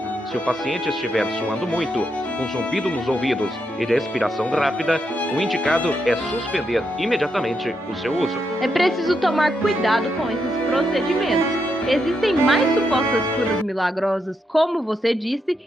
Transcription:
Already playing: violin F#4 F#5
0.02 grand piano G#2, cello G#4
0.31 violin E4 E5, grand piano E4 B4
0.58 grand piano D4 E4 B4, violin G#4 G#5, cello B4
0.86 grand piano E4 B4
1.13 grand piano A2, violin E4 E5, cello A4
1.40 violin C#4 C#5, grand piano E4 A4
1.55 violin D4 D5
1.69 grand piano D2, violin E4 E5, cello F#4
1.84 violin F#4 F#5
1.97 grand piano D4 A4, violin G#4 G#5
2.12 violin F#4 F#5
2.26 grand piano E2, violin E4 E5, cello E4
2.56 grand piano C#4 A4
2.83 grand piano E2
2.97 violin F#4 F#5
3.11 grand piano E4 B4, violin G#4 G#5
3.25 violin F#4 F#5
3.39 grand piano A2, violin E4 E5, cello A4
3.53 violin D4 D5
3.68 violin C#4 C#5, grand piano E4 C#5
3.82 violin D4 D5
3.96 grand piano A3 E4 C#5, violin E4 E5, cello F#4
4.25 grand piano E4 C#5, violin F#4 F#5
4.53 grand piano G#2, cello E4
4.81 violin E4 E5, grand piano E4 D5
5.09 grand piano B3 E4 D5, violin G#4 G#5
5.29 violin A5
5.37 grand piano E4 D5, violin G#5
5.46 violin F#5
5.55 violin G#5
5.63 grand piano B1, violin E4 E5, cello G#4
5.91 violin D4 D5, grand piano G#4 D5
6.05 violin E4 E5
6.19 grand piano C#2, violin F4 F5, cello G#4
6.47 violin G#4 G#5, grand piano G#4 C#5
6.76 grand piano F#2, violin F#4 F#5, cello A4
7.07 grand piano F#4 C#5
7.35 grand piano A3 F#4 C#5, cello E4
7.50 cello D4
7.64 grand piano F#4 C#5
7.92 grand piano F#2, cello C#4, violin A4 C#5
8.07 grand piano C#5
8.21 grand piano C#4
8.35 grand piano C#5
8.49 grand piano A3
8.63 grand piano C#4
8.77 cello A3, grand piano A4
8.91 grand piano C#5
9.04 grand piano F2, cello B3, violin B4
9.19 cello G#3, grand piano C#5
9.33 grand piano C#4
9.47 grand piano C#5
9.60 grand piano F#2, cello G#4, violin A4
9.75 cello F#4, grand piano C#5
9.89 grand piano C#4
10.03 grand piano C#5
10.16 grand piano B1, cello E4, violin F#4 D5
10.31 grand piano B4
10.45 grand piano D4
10.59 grand piano B4
10.73 grand piano F#3
10.86 grand piano D4
11.00 cello D4, grand piano F#4
11.14 grand piano B4
11.27 grand piano A#1, cello E4, violin E5
11.41 cello C#4, grand piano C#5
11.54 grand piano E4
11.68 grand piano C#5
11.82 grand piano B1, violin D5
11.95 grand piano B4
12.09 grand piano D4
12.22 grand piano B4
12.36 grand piano B1, cello D4, violin G#4 E5
12.49 grand piano B4
12.63 grand piano E4, cello E4
12.77 grand piano B4
12.91 grand piano A1, cello C#4, violin A4
13.05 grand piano C#5
13.19 grand piano E4
13.32 grand piano C#5
13.45 grand piano F#2, cello D4, violin D5

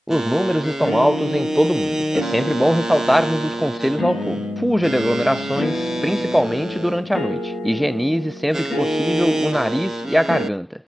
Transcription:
0.10 baritone saxophone A#2
0.64 baritone saxophone C#3
0.82 hollow-body jazz guitar D#3 F#3 C#4
0.86 hollow-body jazz guitar F4
0.91 baritone saxophone D#3
2.15 hollow-body jazz guitar F#3 C#4 F4
2.21 baritone saxophone A#2
3.79 baritone saxophone A#2
3.98 hollow-body jazz guitar G#2 F#3 B3
4.03 hollow-body jazz guitar D#4
4.08 baritone saxophone G#2
4.83 baritone saxophone C#3
5.56 hollow-body jazz guitar G2 F3 B3 E4
5.62 baritone saxophone B2
6.42 baritone saxophone A2
7.14 hollow-body jazz guitar F#3 A#3 F4 G#4
8.54 baritone saxophone C#3
8.71 hollow-body jazz guitar A#3 F4 G#4
8.78 baritone saxophone D#3
9.52 baritone saxophone A#2
10.05 baritone saxophone C#3
10.28 hollow-body jazz guitar F#2 A#3 D#4

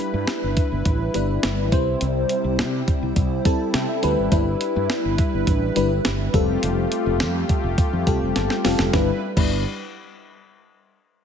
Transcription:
Already playing: fm electric piano G3 D4 E4 B4, analog synth pad G3 E4 B4
0.14 fretless electric bass G2
0.27 snare, closed hi-hat
0.43 fretless electric bass G1
0.57 kick, closed hi-hat
0.72 fretless electric bass G1
0.85 fretless electric bass A1, kick, closed hi-hat
1.14 fretless electric bass G1, fm electric piano G3 D4 E4 B4, closed hi-hat
1.43 fretless electric bass G1, snare, closed hi-hat
1.72 fretless electric bass C2, analog synth pad C3 E4, fm electric piano G3 C4 E4 C5, kick, closed hi-hat
2.01 fretless electric bass C2, closed hi-hat
2.29 closed hi-hat
2.44 fretless electric bass C2
2.59 fretless electric bass C3, snare, closed hi-hat
2.88 kick, closed hi-hat
3.02 fretless electric bass C2
3.16 fretless electric bass C2, kick, closed hi-hat
3.45 fm electric piano G3 C4 E4 A4 A5, kick, closed hi-hat
3.74 fretless electric bass C3, fm electric piano G5, snare, closed hi-hat
3.89 fm electric piano E5
4.02 fretless electric bass D2, fm electric piano G3 C4 E4 B4, closed hi-hat
4.18 fretless electric bass G#1
4.31 fretless electric bass G1, fm electric piano G3 D4 E4 B4, analog synth pad B4, kick, closed hi-hat
4.61 closed hi-hat
4.76 fretless electric bass G2
4.90 snare, closed hi-hat
5.05 fretless electric bass G1
5.18 kick, closed hi-hat
5.34 fretless electric bass G1
5.47 fretless electric bass A1, kick, closed hi-hat
5.76 fretless electric bass G1, fm electric piano G3 D4 E4 B4, closed hi-hat
6.05 fretless electric bass G1, snare, closed hi-hat
6.33 fretless electric bass F1, fm electric piano G3 C4 F4 A4, analog synth pad A3 F4 G4, kick, closed hi-hat
6.63 fretless electric bass F1, closed hi-hat
6.92 closed hi-hat
7.06 fretless electric bass F1
7.20 fretless electric bass F2, snare, closed hi-hat, tambourine
7.49 kick, closed hi-hat
7.64 fretless electric bass F1
7.78 kick, closed hi-hat
7.93 fretless electric bass F2
8.07 fretless electric bass C2, fm electric piano G3 C4 F4 A4 G5, kick, closed hi-hat
8.21 fretless electric bass F1
8.36 fretless electric bass G1, fm electric piano A5, snare, closed hi-hat
8.50 fm electric piano G5, snare
8.64 fretless electric bass F1, fm electric piano G3 C4 F4 A4 F5, snare, open hi-hat
8.79 fretless electric bass F1, snare
8.93 fretless electric bass G1, analog synth pad G3 E4 B4, fm electric piano G3 D4 E4 B4, kick, snare
9.37 fretless electric bass G1, fm electric piano G3 D4 E4 B4, kick, crash

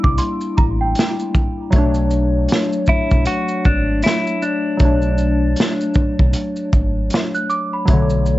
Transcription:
Already playing: synth keys G3 A#3 D4 E4
0.03 fingered electric bass C2, celesta D6, kick
0.18 celesta C6, closed hi-hat, shaker
0.41 shaker
0.57 fingered electric bass A1, celesta A#5, kick, shaker
0.81 celesta G5
0.95 snare, closed hi-hat, shaker
1.19 shaker
1.34 kick, shaker
1.70 fingered electric bass B1, synth keys F#3 A3, kick, closed hi-hat, shaker
1.76 synth keys D4 C#5
1.94 shaker
2.11 shaker
2.49 snare, closed hi-hat, shaker
2.73 shaker
2.86 clean electric guitar E4, kick, shaker
3.11 fingered electric bass B1, kick, shaker
3.26 clean electric guitar F#4, closed hi-hat, shaker
3.48 shaker
3.65 fingered electric bass G#1, clean electric guitar D4, kick, shaker
4.02 clean electric guitar E4, snare, closed hi-hat, shaker
4.27 shaker
4.42 clean electric guitar D4, shaker
4.77 fingered electric bass B1, synth keys F#3 A3, kick, closed hi-hat, shaker
4.83 synth keys D4 C#5
5.02 shaker
5.18 shaker
5.56 snare, closed hi-hat, shaker
5.81 shaker
5.94 kick, shaker
6.19 fingered electric bass B1, kick
6.33 closed hi-hat, shaker
6.56 shaker
6.73 fingered electric bass G#1, kick, shaker
7.10 snare, closed hi-hat, shaker
7.35 celesta F#6, shaker
7.50 celesta D6, shaker
7.73 celesta B5
7.85 fingered electric bass B1, synth keys F#3 A3, kick, closed hi-hat, shaker
7.90 synth keys D3 C#5
8.10 shaker
8.26 shaker

